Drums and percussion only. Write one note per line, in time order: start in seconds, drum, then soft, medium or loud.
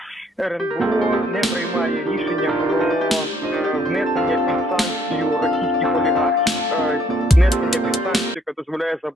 1.43 finger snap medium
1.43 snare loud
3.11 finger snap medium
3.11 snare loud
4.79 finger snap medium
4.79 snare loud
6.47 finger snap medium
6.47 snare loud
7.31 kick loud
7.31 closed hi-hat medium
7.52 closed hi-hat medium
7.73 closed hi-hat medium
7.94 closed hi-hat medium
8.15 finger snap medium
8.15 snare loud
8.15 closed hi-hat medium